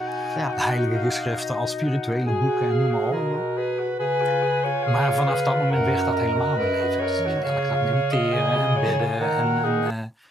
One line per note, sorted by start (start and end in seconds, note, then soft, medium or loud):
0.00 2.21 B2 medium
0.00 2.22 D#4 medium
0.00 1.82 F#4 medium
0.08 0.55 G#5 medium
0.53 0.94 F#5 medium
0.95 1.42 F5 medium
1.40 1.85 D#5 medium
1.83 2.26 F#5 medium
2.25 3.03 B2 medium
2.25 2.49 G#4 medium
2.25 3.15 G#4 loud
2.25 2.72 G#5 medium
2.47 2.71 F#4 medium
2.69 2.92 G#4 medium
2.69 3.13 F5 medium
2.91 3.11 F#4 medium
3.12 3.89 B2 medium
3.12 3.36 G#4 medium
3.12 3.59 A#4 loud
3.12 3.71 D#5 medium
3.34 3.59 F#4 medium
3.57 3.80 G#4 medium
3.57 3.99 B4 loud
3.79 3.99 F#4 medium
3.99 4.75 C#3 medium
3.99 4.23 G#4 medium
3.99 4.65 B4 loud
3.99 4.85 G#5 loud
4.21 4.44 F4 medium
4.43 4.67 G#4 medium
4.64 4.86 F4 medium
4.64 5.29 C#5 loud
4.84 5.61 C#3 medium
4.84 5.11 G#4 medium
4.84 5.71 F5 medium
5.09 5.30 F4 medium
5.28 5.54 G#4 medium
5.28 5.72 B4 loud
5.52 5.72 F4 medium
5.70 6.47 F#2 medium
5.70 6.59 A#4 loud
5.70 5.96 A#4 medium
5.70 6.13 F#5 medium
5.95 6.18 F#4 medium
6.13 6.39 A#4 medium
6.13 7.45 D#5 medium
6.38 6.58 F#4 medium
6.56 7.34 F#2 medium
6.56 6.82 A#4 medium
6.56 7.01 B4 loud
6.80 7.03 F#4 medium
6.99 7.27 A#4 medium
6.99 7.44 C#5 loud
7.25 7.46 F#4 medium
7.44 8.23 C#3 loud
7.44 8.13 C#5 loud
7.44 8.34 F5 medium
7.48 7.72 G#4 medium
7.71 7.94 F4 medium
7.93 8.15 G#4 medium
8.12 8.34 F4 medium
8.12 8.78 D#5 loud
8.33 9.10 C#3 loud
8.33 8.57 G#4 medium
8.33 9.19 G#5 medium
8.56 8.80 F4 medium
8.76 9.02 G#4 medium
8.76 9.08 C#5 loud
9.00 9.20 F4 medium
9.20 9.90 D#3 loud
9.20 9.44 D#4 medium
9.20 9.65 A#4 loud
9.20 9.90 F#5 medium
9.43 9.66 F#4 medium
9.64 9.88 D#4 medium
9.64 9.90 G#4 loud
9.87 9.90 F#4 medium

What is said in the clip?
Ja. heilige geschriften als spirituele boeken en noem maar op. Mhm. Maar vanaf dat moment werd dat helemaal mijn leven. Dus ik Ja. ging elke dag mediteren en bidden. En, en